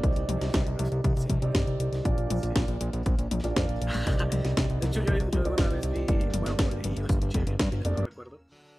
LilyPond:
<<
  \new Staff \with { instrumentName = "Grand piano" } { \time 4/4 \key c \minor \tempo 4 = 119 <c c' ees' g' d''>2~ <c c' ees' g' d''>8. <c c' ees' g' d''>4~ <c c' ees' g' d''>16 | <bes, bes d' f' d''>2~ <bes, bes d' f' d''>8. <bes, bes d' f' d''>4~ <bes, bes d' f' d''>16 | <c c' ees' g' d''>2~ <c c' ees' g' d''>8. <c c' ees' g' d''>4~ <c c' ees' g' d''>16 | <g, bes d' g' d''>2~ <g, bes d' g' d''>8. r8. <bes d' g' d''>8 | }
  \new Staff \with { instrumentName = "Analog synth bass" } { \clef bass \time 4/4 \key c \minor c,16 c,16 c,16 c,16 c,16 c,16 c,16 c,16 c,16 c,16 c,16 c,16 g,,16 c,16 c,16 c,16 | bes,,16 bes,,16 bes,,16 bes,,16 bes,,16 bes,,16 bes,,16 bes,,16 bes,,16 bes,,16 bes,,16 bes,,16 f,16 bes,,16 bes,,16 bes,,16 | c,16 c,16 c,16 c,16 c,16 c,16 c,16 c,16 c,16 c,16 c,16 c,16 g,,16 c,16 c,16 c,16 | g,,16 g,,16 g,,16 g,,16 g,,16 g,,16 g,,16 g,,16 g,,16 g,,16 f,,16 g,,16 g,16 g,,16 f,,16 g,,16 | }
  \new DrumStaff \with { instrumentName = "Drums" } \drummode { \time 4/4 <hh bd>16 hh16 <hh tommh>16 <hh sn>16 <hh bd sn>16 hh16 <hh tommh>16 hh16 <hh bd tommh>16 hh16 <hh bd tommh>16 hh16 <hh bd sn>16 hh16 hh16 hh16 | <hh bd>16 hh16 <hh tommh>16 hh16 <hh bd sn>16 hh16 hh16 hh16 <hh bd>16 hh16 <hh tommh>16 hh16 <hh bd sn>16 hh16 hh16 <hh tommh>16 | <hh bd>16 hh16 <hh tommh>16 <hh sn>16 <hh bd sn>16 hh16 <hh tommh>16 hh16 <hh bd tommh>16 hh16 <hh bd tommh>16 hh16 <hh bd sn>16 hh16 hh16 hh16 | <hh bd>16 hh16 <hh tommh>16 <hh sn>16 <hh bd sn>16 hh16 <hh tommh>16 hh16 <hh bd>16 hh16 <hh bd tommh>16 hh16 <hh bd sn>16 hh16 hh16 <hh tommh>16 | }
>>